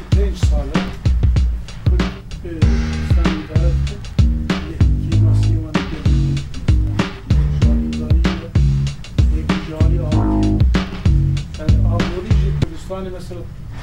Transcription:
0.12 kick, closed hi-hat
0.43 kick, closed hi-hat
0.74 snare, closed hi-hat
1.05 kick, closed hi-hat
1.23 kick
1.36 kick, closed hi-hat
1.68 closed hi-hat
1.86 kick
1.99 snare, closed hi-hat
2.31 closed hi-hat
2.62 upright bass D#2, kick, closed hi-hat, crash
2.93 closed hi-hat
3.10 kick
3.25 snare, closed hi-hat
3.56 upright bass C#2, kick, open hi-hat
3.87 closed hi-hat
4.05 closed hi-hat
4.19 upright bass D#2, kick, closed hi-hat
4.50 snare, closed hi-hat
4.81 upright bass G1, kick, closed hi-hat
5.12 upright bass G#1, closed hi-hat
5.43 closed hi-hat
5.74 snare, closed hi-hat
5.92 snare
6.05 upright bass F#1, kick, open hi-hat
6.37 closed hi-hat
6.54 closed hi-hat
6.68 upright bass G#1, kick, closed hi-hat
6.99 snare, closed hi-hat
7.30 upright bass D2, kick, closed hi-hat
7.62 upright bass D#2, kick, closed hi-hat
7.93 closed hi-hat
8.10 kick
8.24 snare, closed hi-hat
8.55 upright bass C#2, kick, open hi-hat
8.87 closed hi-hat
9.04 closed hi-hat
9.18 upright bass D#2, kick, closed hi-hat
9.49 snare, closed hi-hat
9.80 upright bass G1, kick, closed hi-hat
10.12 upright bass G#1, closed hi-hat
10.43 closed hi-hat
10.60 kick
10.74 snare, closed hi-hat
10.92 snare
11.05 upright bass F#1, kick, closed hi-hat
11.37 closed hi-hat
11.54 closed hi-hat
11.68 upright bass G#1, kick, closed hi-hat
12.00 snare, closed hi-hat
12.30 upright bass D2, kick, closed hi-hat

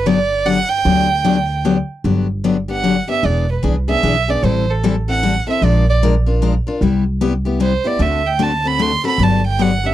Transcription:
Already playing: upright bass G1
0.06 steel-string acoustic guitar D3 F#3 B3 D4 G4, violin D5
0.46 steel-string acoustic guitar D3 F#3 B3 D4 G4, violin F#5
0.69 violin G5
0.85 upright bass D2, steel-string acoustic guitar D3 F#3 B3 D4 G4
1.24 steel-string acoustic guitar D3 F#3 B3 D4 G4
1.65 steel-string acoustic guitar D3 F#3 B3 D4 G4
2.04 upright bass G1, steel-string acoustic guitar D3 F#3 B3 D4 G4
2.44 steel-string acoustic guitar D3 F#3 B3 D4 G4
2.68 steel-string acoustic guitar B3 D4 G4, violin F#5
2.83 steel-string acoustic guitar D3 F#3 B3 D4 G4
3.08 steel-string acoustic guitar B3 D4 G4, violin E5
3.23 upright bass E1, steel-string acoustic guitar E3 B3 D4 G#4, violin D5
3.51 violin B4
3.63 upright bass C2, steel-string acoustic guitar E3 B3 D4 G#4
3.88 steel-string acoustic guitar B3 D4 G#4, violin E5
4.03 upright bass B1, steel-string acoustic guitar E3 B3 D4 G#4
4.28 steel-string acoustic guitar B3 D4 G#4, violin D5
4.43 upright bass A1, steel-string acoustic guitar E3 G3 C4 E4 A4, violin C5
4.70 violin A4
4.83 steel-string acoustic guitar E3 G3 C4 E4 A4
5.08 steel-string acoustic guitar C4 E4 A4, violin F#5
5.23 steel-string acoustic guitar E3 G3 C4 E4 A4
5.47 steel-string acoustic guitar C4 E4 A4, violin E5
5.62 upright bass A#1, steel-string acoustic guitar F3 G#3 D4 F4 A#4, violin D5
5.90 violin D5
6.03 steel-string acoustic guitar F3 G#3 D4 F4 A#4
6.26 steel-string acoustic guitar D4 F4 A#4
6.42 steel-string acoustic guitar F3 G#3 D4 F4 A#4
6.67 steel-string acoustic guitar D4 F4 A#4
6.81 upright bass C2, steel-string acoustic guitar C3 G3 B3 E4 G4
7.21 steel-string acoustic guitar C3 G3 B3 E4 G4
7.45 steel-string acoustic guitar B3 E4 G4
7.60 steel-string acoustic guitar C3 G3 B3 E4 G4, violin C5
7.84 steel-string acoustic guitar B3 E4 G4, violin D5
7.99 upright bass D2, steel-string acoustic guitar D3 A3 C4 F#4 A4, violin E5
8.27 violin G5
8.39 steel-string acoustic guitar D3 A3 C4 F#4 A4, violin A5
8.64 steel-string acoustic guitar C4 F#4 A4, violin B5
8.79 steel-string acoustic guitar D3 A3 C4 F#4 A4, violin C6
9.04 steel-string acoustic guitar C4 F#4 A4, violin B5
9.18 upright bass G1, steel-string acoustic guitar D3 F#3 B3 D4 G4
9.23 violin A5
9.47 violin G5
9.59 steel-string acoustic guitar D3 F#3 B3 D4 G4, violin F#5
9.84 steel-string acoustic guitar B3 D4 G4, violin E5

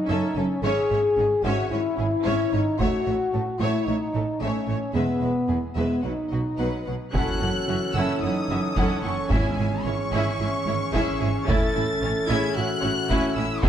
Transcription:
Already playing: french horn section D#4
0.09 double bass section F#1, cello section F#2, viola section C#4, violin section A4 E5
0.35 double bass section F#1, cello section F#2, viola section C#4, french horn section C#4, violin section A4 E5
0.63 double bass section G#1, cello section G#2, viola section C#4, french horn section G#4, violin section C#5 E5
0.91 double bass section G#1, cello section G#2, viola section C#4, violin section C#5 E5
1.17 double bass section G#1, cello section G#2, viola section C#4, violin section G#4 C#5
1.43 double bass section G#1, cello section G#2, viola section C#4, french horn section F#4, violin section C#5 E5
1.71 double bass section G#1, cello section G#2, viola section C#4, french horn section E4, violin section C#5 E5
1.97 double bass section G#1, cello section G#2, viola section C#4, violin section G#4 C#5
2.25 double bass section G#1, cello section G#2, viola section C#4, violin section C#5 E5
2.52 double bass section G#1, cello section G#2, viola section C#4, french horn section D#4, violin section C#5 E5
2.79 double bass section A1, cello section A2, viola section A3, french horn section F#4, violin section C#5 E5, taiko
3.06 double bass section A1, cello section A2, viola section A3, violin section C#5 E5
3.33 double bass section A1, cello section A2, viola section A3, violin section A4 C#5
3.59 double bass section A1, cello section A2, viola section A3, french horn section E4, violin section C#5 E5
3.86 double bass section A1, cello section A2, viola section A3, french horn section D#4, violin section C#5 E5
4.13 double bass section A1, cello section A2, viola section A3, violin section A4 C#5
4.40 double bass section A1, cello section A2, viola section A3, french horn section C#4, violin section C#5 E5
4.67 double bass section A1, cello section A2, viola section A3, violin section C#5 E5
4.94 double bass section E1, cello section E2, viola section G#3, french horn section B3, violin section B4 E5
5.21 double bass section E1, cello section E2, viola section G#3, violin section B4 E5
5.48 double bass section E1, cello section E2, viola section G#3, violin section G#4 B4
5.75 double bass section E1, cello section E2, viola section G#3, french horn section B3, violin section B4 E5
6.02 double bass section B1, cello section B2, viola section F#3, french horn section D#4, violin section B4 F#5
6.31 double bass section B1, cello section B2, viola section F#3, violin section F#4 D#5
6.58 double bass section B1, cello section B2, viola section F#3, violin section B4 F#5
6.86 double bass section B1, cello section B2, viola section F#3, violin section B4 F#5
7.14 double bass section F#1, cello section F#2, pipe organ E3 C#4 A4 C#5, viola section C#4 E4, french horn section F#4, violin section A4 F#5 F#6, taiko
7.40 double bass section F#1, cello section F#2, viola section C#4 E4, violin section A4 F#5
7.68 double bass section F#1, cello section F#2, viola section C#4 E4, violin section F#4 E5
7.95 double bass section F#1, cello section F#2, viola section C#4 E4, french horn section E4, violin section A4 F#5 E6
8.22 double bass section F#1, cello section F#2, viola section C#4 E4, french horn section D#4, violin section A4 F#5 D#6
8.49 double bass section F#1, cello section F#2, viola section C#4 E4, violin section F#4 E5
8.76 double bass section F#1, cello section F#2, viola section C#4 E4, violin section A4 F#5, taiko
9.03 double bass section F#1, cello section F#2, french horn section C#4, viola section C#4 E4, violin section A4 F#5 C#6
9.29 double bass section G#1, timpani G#2, cello section G#2, french horn section G#3, viola section C#4 E4, pipe organ G#4, violin section G#4 E5 G#5, taiko
9.57 double bass section G#1, cello section G#2, viola section C#4 E4, violin section G#4 E5
9.84 double bass section G#1, cello section G#2, french horn section C#4, viola section C#4 E4, violin section E4 C#5 C#6
10.12 double bass section G#1, cello section G#2, viola section C#4 E4, violin section G#4 E5
10.39 double bass section G#1, cello section G#2, viola section C#4 E4, violin section G#4 E5
10.66 double bass section G#1, cello section G#2, viola section C#4 E4, violin section E4 C#5
10.93 double bass section G#1, cello section G#2, viola section C#4 E4, violin section G#4 E5, taiko
11.20 double bass section G#1, cello section G#2, viola section C#4 E4, violin section G#4 E5
11.47 double bass section A1, cello section A2, viola section C#4 E4, violin section E4 E5 A6, french horn section A4, pipe organ A4 E5, taiko
11.74 double bass section A1, cello section A2, viola section C#4 E4, violin section E4 E5
12.01 double bass section A1, cello section A2, viola section C#4 E4, violin section C#4 C#5
12.28 double bass section A1, cello section A2, viola section C#4 E4, violin section E4 E5 G#6, french horn section G#4
12.55 double bass section A1, cello section A2, viola section C#4 E4, violin section E4 E5 F#6, french horn section F#4
12.81 double bass section A1, cello section A2, violin section C#4 C#5, viola section C#4 E4
13.09 double bass section A1, cello section A2, viola section C#4 E4, violin section E4 E5, taiko
13.36 double bass section A1, cello section A2, viola section C#4 E4, violin section E4 E5 E6, french horn section E4
13.62 double bass section E1, cello section E2, pipe organ E3 B3 G#4, viola section B3 E4, violin section G#4 E5 B5, taiko

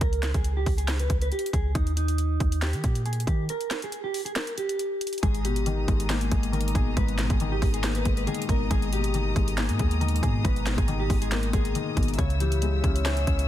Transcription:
0.01 808-style bass C#2, clean electric guitar A#4, kick, closed hi-hat
0.13 closed hi-hat
0.23 snare, clap, closed hi-hat
0.34 808-style bass C#2, clean electric guitar G#4, kick, closed hi-hat
0.44 closed hi-hat
0.57 clean electric guitar G4
0.66 808-style bass C#2, kick, open hi-hat
0.78 clean electric guitar G#4, closed hi-hat
0.88 snare, clap, closed hi-hat
0.99 clean electric guitar B4, closed hi-hat
1.10 808-style bass C#2, kick, closed hi-hat
1.22 clean electric guitar B4, closed hi-hat
1.32 clean electric guitar G4, closed hi-hat
1.39 closed hi-hat
1.46 closed hi-hat
1.53 808-style bass C#2, clean electric guitar G#4, kick, closed hi-hat
1.75 808-style bass D#2, clean electric guitar D#4, kick, closed hi-hat
1.87 closed hi-hat
1.97 clean electric guitar D#4, closed hi-hat
2.08 closed hi-hat
2.18 closed hi-hat
2.40 808-style bass D#2, kick, closed hi-hat
2.52 closed hi-hat
2.62 clean electric guitar G4, snare, clap, closed hi-hat
2.73 808-style bass D#3, closed hi-hat
2.84 808-style bass A#2, kick, closed hi-hat
2.95 closed hi-hat
3.06 clean electric guitar G#4, closed hi-hat
3.13 closed hi-hat
3.20 closed hi-hat
3.27 808-style bass D#3, clean electric guitar G4, kick, closed hi-hat
3.49 clean electric guitar A#4, closed hi-hat
3.61 closed hi-hat
3.71 snare, clap, closed hi-hat
3.82 clean electric guitar G#4, closed hi-hat
3.92 closed hi-hat
4.04 clean electric guitar G4
4.14 open hi-hat
4.25 clean electric guitar G#4, closed hi-hat
4.35 clean electric guitar A#4, snare, clap, closed hi-hat
4.47 closed hi-hat
4.58 clean electric guitar G4, closed hi-hat
4.69 closed hi-hat
4.79 closed hi-hat
5.01 closed hi-hat
5.07 closed hi-hat
5.13 closed hi-hat
5.18 closed hi-hat
5.23 808-style bass G#1, felt piano G#2, clean electric guitar G#4, string section D#5 A#5 D#6, kick, closed hi-hat
5.34 closed hi-hat
5.45 felt piano B2, clean electric guitar G4, closed hi-hat
5.56 closed hi-hat
5.66 felt piano D#3, closed hi-hat
5.88 808-style bass G#1, felt piano G#3, kick, closed hi-hat
6.00 closed hi-hat
6.10 felt piano A#3, clean electric guitar G#4, snare, clap, closed hi-hat
6.21 closed hi-hat
6.31 808-style bass G#1, felt piano G#3, kick, closed hi-hat
6.43 closed hi-hat
6.52 felt piano D#3, clean electric guitar A#4, closed hi-hat
6.61 closed hi-hat
6.68 closed hi-hat
6.75 808-style bass G#1, felt piano B2, clean electric guitar G#4, kick, closed hi-hat
6.97 808-style bass G#1, felt piano G#2, clean electric guitar B4, kick, closed hi-hat
7.08 closed hi-hat
7.18 felt piano B2, snare, clap, closed hi-hat
7.30 808-style bass G#1, clean electric guitar G#4, kick, closed hi-hat
7.40 felt piano D#3, closed hi-hat
7.52 clean electric guitar G4
7.62 808-style bass G#1, felt piano G#3, kick, open hi-hat
7.74 clean electric guitar G#4, closed hi-hat
7.84 felt piano A#3, snare, clap, closed hi-hat
7.95 clean electric guitar B4, closed hi-hat
8.05 808-style bass G#1, felt piano G#3, kick, closed hi-hat
8.17 clean electric guitar B4, closed hi-hat
8.27 felt piano D#3, clean electric guitar G#4, closed hi-hat
8.35 closed hi-hat
8.42 closed hi-hat
8.49 808-style bass G#1, felt piano B2, clean electric guitar A#4, kick, closed hi-hat
8.70 808-style bass G#1, felt piano G#2, clean electric guitar G#4, kick, closed hi-hat
8.82 closed hi-hat
8.93 felt piano B2, clean electric guitar G4, closed hi-hat
9.04 closed hi-hat
9.14 felt piano D#3, closed hi-hat
9.36 808-style bass G#1, felt piano G#3, kick, closed hi-hat
9.48 closed hi-hat
9.58 felt piano A#3, clean electric guitar G#4, snare, clap, closed hi-hat
9.69 808-style bass G#2, closed hi-hat
9.79 808-style bass D#2, felt piano G#3, kick, closed hi-hat
9.91 closed hi-hat
10.01 felt piano D#3, clean electric guitar A#4, closed hi-hat
10.08 closed hi-hat
10.16 closed hi-hat
10.23 808-style bass G#2, felt piano B2, clean electric guitar G#4, kick, closed hi-hat
10.44 808-style bass G#1, felt piano G#2, clean electric guitar B4, kick, closed hi-hat
10.56 closed hi-hat
10.66 felt piano B2, snare, clap, closed hi-hat
10.77 808-style bass G#1, clean electric guitar G#4, kick, closed hi-hat
10.88 felt piano D#3, closed hi-hat
10.99 clean electric guitar G4
11.10 808-style bass G#1, felt piano G#3, kick, open hi-hat
11.22 clean electric guitar G#4, closed hi-hat
11.32 felt piano A#3, clean electric guitar A#4, snare, clap, closed hi-hat
11.43 closed hi-hat
11.53 808-style bass G#1, felt piano G#3, clean electric guitar G#4, kick, closed hi-hat
11.65 closed hi-hat
11.75 felt piano D#3, closed hi-hat
11.97 808-style bass G#1, felt piano B2, kick, closed hi-hat
12.03 closed hi-hat
12.08 closed hi-hat
12.14 closed hi-hat
12.18 808-style bass C#2, felt piano C#3, clean electric guitar C#5, string section C#5 E5 E6, kick, closed hi-hat
12.30 closed hi-hat
12.40 felt piano E3, clean electric guitar G4, closed hi-hat
12.52 closed hi-hat
12.62 felt piano G#3, closed hi-hat
12.84 808-style bass C#2, felt piano C#4, kick, closed hi-hat
12.96 closed hi-hat
13.05 clean electric guitar G#4, felt piano C#5, snare, clap, closed hi-hat
13.17 closed hi-hat
13.27 808-style bass C#2, felt piano C#4, kick, closed hi-hat
13.39 closed hi-hat

